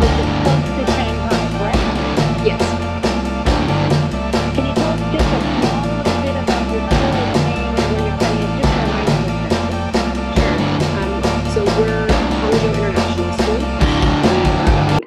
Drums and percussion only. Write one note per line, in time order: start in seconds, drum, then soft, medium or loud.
0.02 kick loud
0.02 snare loud
0.02 crash loud
0.23 ride medium
0.45 snare loud
0.45 ride loud
0.66 ride medium
0.87 snare loud
0.87 ride loud
1.08 ride medium
1.30 snare loud
1.30 ride loud
1.51 ride medium
1.73 kick loud
1.73 snare loud
1.73 ride medium
1.95 ride medium
2.17 snare loud
2.17 ride medium
2.38 ride medium
2.59 snare loud
2.59 ride medium
2.82 ride medium
3.03 snare loud
3.03 ride medium
3.25 ride medium
3.46 kick loud
3.46 snare loud
3.46 ride medium
3.68 ride medium
3.90 snare loud
3.90 ride medium
4.11 ride medium
4.33 snare loud
4.33 ride medium
4.55 ride medium
4.76 snare loud
4.76 ride loud
4.98 ride medium
5.19 kick loud
5.19 snare loud
5.19 ride loud
5.40 ride medium
5.62 snare loud
5.62 ride loud
5.83 ride medium
6.05 snare loud
6.05 ride medium
6.26 ride medium
6.47 snare loud
6.47 ride medium
6.69 ride medium
6.91 kick loud
6.91 snare loud
6.91 ride medium
7.12 ride medium
7.34 snare loud
7.34 ride medium
7.56 ride medium
7.77 snare loud
7.77 ride medium
7.98 ride medium
8.20 snare loud
8.20 ride loud
8.42 ride medium
8.63 kick loud
8.63 snare loud
8.63 ride medium
8.85 ride medium
9.07 snare loud
9.07 ride loud
9.28 ride medium
9.50 snare loud
9.50 ride medium
9.71 ride medium
9.94 snare loud
9.94 ride medium
10.15 ride medium
10.36 kick loud
10.36 snare loud
10.36 ride loud
10.58 ride medium
10.80 snare loud
10.80 ride medium
11.02 ride medium
11.23 snare loud
11.23 ride medium
11.45 ride medium
11.66 snare loud
11.66 ride medium
11.88 ride medium
12.09 kick loud
12.09 snare loud
12.09 ride loud
12.31 ride medium
12.52 snare loud
12.52 ride loud
12.74 ride medium
12.96 snare loud
12.96 ride medium
13.18 ride medium
13.38 snare loud
13.38 ride loud
13.60 ride medium
13.81 kick loud
13.81 crash loud
14.02 kick medium
14.02 ride medium
14.23 snare loud
14.23 ride loud
14.45 kick medium
14.45 ride medium
14.67 kick loud
14.67 ride medium
14.89 ride medium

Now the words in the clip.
which is close to Shanghai, correct? Yes. Yes. Can you tell us just a small little bit about your school, its name, and where you're studying is, just to remind our listeners again? Sure. Um, so we're Hangzhou International School. We are about an